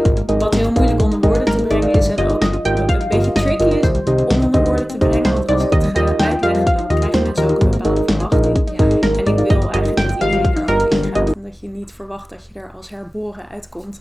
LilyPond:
<<
  \new Staff \with { instrumentName = "Analog polysynth" } { \time 4/4 \key ees \major \tempo 4 = 127 bes'8 r2 r8 bes'8 d''8~ | d''8 ees''8 ees''8 g''8 f''4 ees''4 | c''4. r4. c''8 d''8 | ees''8 ees''8 g''8 f''8 f''8 ees''8 c''8 bes'8~ |
bes'8 r2 r8 bes'8 d''8 | ees''8 ees''8 g''8 f''4 bes'4 ees''8 | }
  \new Staff \with { instrumentName = "Synth keys" } { \time 4/4 \key ees \major r8 <ees' aes' bes' ees''>8 r8 <ees' aes' bes' f''>8 r8 <ees' aes' bes' ees''>8 r8 <ees' aes' bes' ees''>16 <ees' aes' bes' f''>16 | r8 <f' g' bes' ees''>8 r8 <f' g' bes' ees''>8 r8 <f' g' bes' ees''>8 r8 <f' g' bes' ees''>16 <f' g' bes' ees''>16 | r8 <ees' g' c'' ees''>8 r8 <ees' g' c'' ees''>8 r8 <ees' g' c'' ees''>8 r8 <ees' g' c'' d''>16 <ees' g' c'' ees''>16 | r8 <f' g' bes' ees''>8 r8 <f' g' bes' ees''>8 r8 <f' g' bes' ees''>8 r8 <f' g' bes' ees''>16 <f' g' bes' ees''>16 |
r8 <ees' aes' bes' ees''>8 r8 <ees' aes' bes' ees''>8 r8 <ees' aes' bes' ees''>8 r8 <ees' aes' bes' ees''>16 <ees' aes' bes' f''>16 | r8 <f' g' bes' ees''>8 r8 <f' g' bes' ees''>8 r8 <f' g' bes' ees''>8 r8 <f' g' bes' ees''>16 <f' g' bes' ees''>16 | }
  \new Staff \with { instrumentName = "Synth arpeggio sound" } { \clef bass \time 4/4 \key ees \major aes16 bes16 aes16 ees'16 aes16 aes'16 aes16 bes16 aes16 ees'16 aes16 aes'16 aes16 bes16 aes16 ees'16 | f16 g16 f16 ees'16 f16 f'16 f16 g16 f16 ees'16 f16 f'16 f16 g16 f16 ees'16 | ees16 g16 ees16 c'16 ees16 ees'16 ees16 g16 ees16 c'16 ees16 ees'16 ees16 g16 ees16 c'16 | f16 g16 f16 ees'16 f16 f'16 f16 g16 f16 ees'16 f16 f'16 f16 g16 f16 ees'16 |
aes16 bes16 aes16 ees'16 aes16 aes'16 aes16 bes16 aes16 ees'16 aes16 aes'16 aes16 bes16 aes16 ees'16 | f16 g16 f16 ees'16 f16 f'16 f16 g16 f16 ees'16 f16 f'16 f16 g16 f16 ees'16 | }
  \new Staff \with { instrumentName = "Analog synth bass" } { \clef bass \time 4/4 \key ees \major aes,,8 aes,,8 aes,,8 bes,,8. r16 aes,,8 aes,,8 aes,,8 | g,,8 g,,8 g,,8 aes,,8. r16 g,,8 g,,8 g,,8 | c,8 c,8 c,8 d,8. r16 c,8 c,8 c,8 | ees,8 ees,8 ees,8 f,8. r16 ees,8 ees,8 ees,8 |
aes,,8 aes,,8 aes,,8 bes,,8. r16 aes,,8 aes,,8 aes,,8 | g,,8 g,,8 g,,8 aes,,8. r16 g,,8 g,,8 g,,8 | }
  \new DrumStaff \with { instrumentName = "Drums" } \drummode { \time 4/4 <hh bd>16 hh16 hh16 hh16 <hh sn>16 hh16 <hh bd>16 hh16 <hh bd>16 hh16 <hh bd>16 hh16 <hh sn>16 hh16 hh16 hh16 | <hh bd>16 hh16 hh16 hh16 <hh sn>16 hh16 hh16 hh16 <hh bd>16 hh16 hh16 hh16 <hh sn>16 hh16 hh16 hh16 | <hh bd>16 hh16 hh16 hh16 <hh sn>16 hh16 <hh bd>16 hh16 hh16 hh16 <hh bd>16 hh16 <hh sn>16 hh16 hh16 hh16 | <hh bd>16 hh16 hh16 hh16 <hh sn>16 hh16 hh16 hh16 <hh bd>16 hh16 hh16 hh16 <hh sn>16 hh16 hh16 hh16 |
<hh bd>16 hh16 hh16 hh16 <hh sn>16 hh16 <hh bd>16 hh16 <hh bd>16 hh16 <hh bd>16 hh16 <hh sn>16 hh16 hh16 hh16 | <hh bd>16 hh16 hh16 hh16 <hh sn>16 hh16 hh16 hh16 <hh bd>16 hh16 hh16 hh16 <hh sn>16 hh16 hh16 hh16 | }
>>